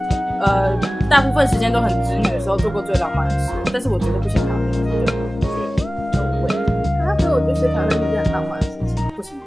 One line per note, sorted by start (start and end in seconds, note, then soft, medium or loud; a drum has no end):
0.00 1.48 F#3 medium
0.00 1.48 C4 medium
0.00 1.49 D#4 medium
0.00 1.49 G#4 medium
0.00 0.50 F#5 loud
0.10 muted clean electric guitar stroke soft
0.10 kick medium
0.10 closed hi-hat medium
0.10 muted conga soft
0.29 muted clean electric guitar stroke soft
0.29 muted fingered electric bass stroke soft
0.46 0.77 A#1 medium
0.46 0.63 C4 medium
0.46 0.63 F#4 medium
0.46 0.63 A#4 medium
0.46 0.76 G#5 loud
0.46 kick medium
0.46 closed hi-hat medium
0.46 muted conga soft
0.64 0.80 C4 soft
0.64 0.80 F#4 soft
0.64 0.79 G#4 medium
0.77 1.14 C4 medium
0.77 0.86 G5 medium
0.82 1.15 F#4 medium
0.82 1.15 G#4 medium
0.82 1.21 G#5 medium
0.82 cross-stick loud
0.82 closed hi-hat medium
0.82 high conga medium
1.01 1.15 G#1 medium
1.01 kick medium
1.01 high conga soft
1.17 1.48 G#1 medium
1.17 1.56 F#5 loud
1.17 muted clean electric guitar stroke soft
1.17 closed hi-hat medium
1.17 high conga medium
1.36 muted clean electric guitar stroke soft
1.51 2.74 A#1 medium
1.51 4.31 F#3 medium
1.51 4.32 C#4 medium
1.51 1.73 C#4 medium
1.51 4.32 F4 medium
1.51 1.71 F4 medium
1.51 1.70 A#4 medium
1.51 4.33 A#4 medium
1.51 2.27 F5 loud
1.51 kick loud
1.51 closed hi-hat medium
1.72 muted clean electric guitar stroke soft
1.88 muted clean electric guitar stroke soft
1.88 closed hi-hat medium
1.88 muted conga soft
2.06 2.21 C#4 soft
2.06 2.21 F4 medium
2.06 2.21 A#4 medium
2.22 2.44 C#4 medium
2.22 2.42 F4 medium
2.22 2.41 A#4 medium
2.22 2.60 C#5 medium
2.22 cross-stick loud
2.22 closed hi-hat medium
2.22 high conga medium
2.42 muted clean electric guitar stroke soft
2.58 2.75 C#4 soft
2.58 2.76 F4 soft
2.58 2.76 A#4 medium
2.58 3.98 F5 loud
2.58 kick medium
2.58 closed hi-hat medium
2.58 low conga medium
2.77 muted clean electric guitar stroke soft
2.93 muted clean electric guitar stroke soft
2.93 muted fingered electric bass stroke soft
2.93 kick medium
2.93 closed hi-hat loud
2.93 muted conga soft
3.12 3.44 C#2 medium
3.12 muted clean electric guitar stroke soft
3.30 closed hi-hat medium
3.30 muted conga soft
3.48 3.63 C#4 medium
3.48 3.64 F4 medium
3.48 3.65 A#4 medium
3.65 muted clean electric guitar stroke soft
3.65 cross-stick medium
3.65 closed hi-hat medium
3.65 high conga medium
3.84 3.99 G#1 medium
3.84 muted clean electric guitar stroke soft
3.84 high conga soft
4.00 4.32 G#1 medium
4.00 4.21 C#4 medium
4.00 4.19 F4 medium
4.00 4.18 A#4 medium
4.00 closed hi-hat medium
4.00 high conga medium
4.19 muted clean electric guitar stroke soft
4.19 cross-stick soft
4.34 5.58 A#1 medium
4.34 7.15 G#3 medium
4.34 4.43 C4 soft
4.34 4.56 C#4 medium
4.34 7.16 F4 medium
4.34 4.55 G#4 medium
4.34 4.54 A#4 medium
4.34 7.17 A#4 medium
4.34 kick loud
4.34 closed hi-hat medium
4.42 7.18 C#4 medium
4.55 muted clean electric guitar stroke soft
4.71 muted clean electric guitar stroke soft
4.71 closed hi-hat medium
4.71 muted conga soft
4.90 5.05 C#4 soft
4.90 5.05 G#4 soft
4.90 5.05 A#4 medium
5.06 5.27 C#4 medium
5.06 5.26 G#4 medium
5.06 5.25 A#4 medium
5.06 cross-stick loud
5.06 closed hi-hat medium
5.06 high conga medium
5.26 muted clean electric guitar stroke soft
5.41 5.59 C#4 soft
5.41 5.59 G#4 medium
5.41 5.60 A#4 soft
5.41 5.76 C#5 medium
5.41 kick medium
5.41 open hi-hat soft
5.61 muted clean electric guitar stroke soft
5.77 6.45 F5 loud
5.77 muted clean electric guitar stroke soft
5.77 kick medium
5.77 closed hi-hat medium
5.77 muted conga soft
5.97 muted clean electric guitar stroke soft
5.97 muted fingered electric bass stroke soft
6.12 6.44 C2 medium
6.12 6.30 C#4 medium
6.12 6.30 G#4 medium
6.12 6.30 C5 medium
6.12 kick medium
6.12 closed hi-hat medium
6.12 muted conga soft
6.32 6.47 C#4 soft
6.32 6.47 G#4 soft
6.32 6.46 A#4 soft
6.48 6.81 C#4 medium
6.48 6.82 G#4 medium
6.48 6.82 A#4 medium
6.48 7.05 F5 loud
6.48 cross-stick loud
6.48 closed hi-hat medium
6.48 high conga medium
6.68 6.82 A#1 medium
6.68 kick medium
6.68 high conga soft
6.84 7.15 C#2 medium
6.84 muted clean electric guitar stroke soft
6.84 closed hi-hat medium
6.84 high conga medium
7.03 9.10 D#5 loud
7.03 muted clean electric guitar stroke soft
7.18 8.41 D#2 medium
7.18 9.10 F#3 medium
7.18 7.40 C#4 medium
7.18 9.10 C#4 medium
7.18 9.10 D#4 medium
7.18 7.38 F#4 medium
7.18 7.37 A#4 medium
7.18 9.10 A#4 medium
7.18 kick loud
7.18 closed hi-hat medium
7.38 muted clean electric guitar stroke soft
7.55 muted clean electric guitar stroke soft
7.55 closed hi-hat medium
7.55 muted conga soft
7.74 7.89 C#4 soft
7.74 7.89 F#4 soft
7.74 7.88 A#4 soft
7.90 8.11 C#4 medium
7.90 8.10 F#4 medium
7.90 8.08 A#4 medium
7.90 cross-stick loud
7.90 closed hi-hat medium
7.90 high conga medium
8.10 muted clean electric guitar stroke soft
8.25 8.42 C#4 soft
8.25 8.43 F#4 medium
8.25 8.43 A#4 medium
8.25 kick medium
8.25 closed hi-hat medium
8.25 low conga medium
8.45 muted clean electric guitar stroke soft
8.61 muted clean electric guitar stroke soft
8.61 muted fingered electric bass stroke soft
8.61 kick medium
8.61 closed hi-hat medium
8.61 muted conga medium
8.80 9.10 A#1 medium
8.80 muted clean electric guitar stroke soft
8.97 9.10 A#5 medium
8.97 closed hi-hat medium
8.97 muted conga soft